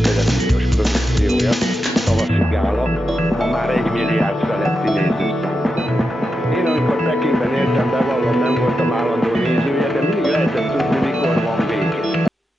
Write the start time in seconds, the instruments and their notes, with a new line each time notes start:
Already playing: fingered electric bass A1, ambient pad C#3 B3 E4 A4
0.05 snare, clap, ride, shaker
0.18 snare
0.28 fingered electric bass B1, snare, ride, shaker
0.40 tonewheel organ F#3, shaker
0.49 fingered electric bass B1, tonewheel organ B2, kick, ride, shaker
0.62 tonewheel organ B2
0.72 kick, ride, shaker
0.85 snare, shaker
0.95 snare, clap, ride, shaker
1.07 tonewheel organ B2, ride
1.17 kick, ride, shaker
1.29 fingered electric bass F#1, tonewheel organ B3, shaker
1.39 tonewheel organ B2, ride, shaker
1.51 snare
1.61 tonewheel organ F#3, snare, ride, shaker
1.74 ride, shaker
1.84 clap, ride, shaker
1.96 snare, ride
2.07 fingered electric bass F#1, ride, shaker
2.19 tonewheel organ F#3, ride, shaker
2.29 ambient pad D3 F#3 E4 A4, tonewheel organ E3, horn section A3 D4 E4 F#4 A4, ride, sub drop
2.41 tonewheel organ E3, snare
2.52 ride
2.63 snare
2.74 ride
2.86 tonewheel organ E3
2.96 ride
3.08 tonewheel organ E4, kalimba D5
3.18 tonewheel organ E3, ride
3.31 snare
3.41 tonewheel organ A3, kalimba E5, ride
3.53 kalimba E5
3.63 ride
3.76 snare
3.85 snare, ride
3.98 tonewheel organ B3
4.08 tonewheel organ E3, open hi-hat
4.20 tonewheel organ E3, snare
4.31 ride
4.43 snare
4.53 ride
4.65 tonewheel organ E3, kalimba F#5, ride
4.76 ride
4.87 tonewheel organ E4, kalimba E5
4.97 tonewheel organ E3, ride
5.10 snare
5.20 tonewheel organ A3, ride
5.43 ride
5.65 snare, ride
5.77 tonewheel organ B3, snare
5.87 tonewheel organ B2, ambient pad C#3 B3, horn section B3 C#4 E4 A4 B4, ride
5.99 tonewheel organ B2, snare
6.10 ride
6.22 snare
6.32 ride
6.44 tonewheel organ B2
6.55 ride
6.67 tonewheel organ B3
6.77 tonewheel organ B2, ride
6.89 snare
6.99 tonewheel organ E3, ride
7.22 ride
7.34 snare
7.43 snare, ride
7.56 tonewheel organ F#3
7.66 tonewheel organ B2, open hi-hat
7.78 tonewheel organ B2, snare
7.89 ride
8.00 snare
8.11 ride
8.23 tonewheel organ B2, ride
8.33 ride
8.46 tonewheel organ B3
8.56 tonewheel organ B2, ride
8.68 snare
8.78 tonewheel organ E3, ride
8.99 ride
9.22 snare, ride
9.35 tonewheel organ F#3, snare
9.45 ambient pad D3 F#3, tonewheel organ E3, horn section A3 D4 E4 F#4 A4, ride
9.58 tonewheel organ E3, snare
9.68 ride
9.80 snare
9.90 ride
10.02 tonewheel organ E3
10.12 ride
10.24 tonewheel organ E4, kalimba D5
10.35 tonewheel organ E3, ride
10.46 snare
10.57 tonewheel organ A3, kalimba E5, ride
10.69 kalimba E5
10.79 kalimba F#5, ride
10.91 snare
11.02 snare, ride
11.14 tonewheel organ B3
11.24 tonewheel organ E3, kalimba E5, open hi-hat
11.36 tonewheel organ E3, snare
11.47 ride
11.59 snare
11.69 ride
11.81 tonewheel organ E3, ride
11.92 ride
12.04 tonewheel organ E4
12.14 tonewheel organ E3, ride